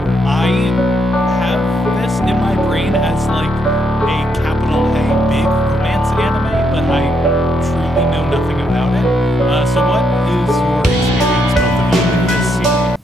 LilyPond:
<<
  \new Staff \with { instrumentName = "Felt piano" } { \time 6/8 \key b \minor \tempo 4. = 56 a'8 b'8 cis''8 cis''4 a'8 | fis''8 cis''8 d''4 d''8 a'8~ | a'8 b'8 cis''8 cis''4 a'8 | e''8 cis''8 d''4 d''8 a'8~ |
a'8 b'8 cis''8 cis''4 a'8 | b'8 d''8 d''8 e''4 d''8 | }
  \new Staff \with { instrumentName = "Clean electric guitar" } { \clef bass \time 6/8 \key b \minor b,8 fis8 b8 d'8 b8 d'8 | d,8 a,8 d8 a8 d8 a8 | d,8 a,8 d8 a8 d8 a8 | e,8 b,8 e4 e4 |
b,8 fis8 b8 d'8 b8 d'8 | b,8 d'8 b'8 fis'8 b'8 d'8 | }
  \new Staff \with { instrumentName = "Fingered electric bass" } { \clef bass \time 6/8 \key b \minor b,,2. | d,,2. | d,,2. | e,,2. |
b,,2. | b,,2. | }
  \new DrumStaff \with { instrumentName = "Drums" } \drummode { \time 6/8 r4. r4. | r4. r4. | r4. r4. | r4. r4. |
r4. r4. | <cymc bd>8 hh8 <hh bd>8 <hh sn>8 hh8 hh8 | }
>>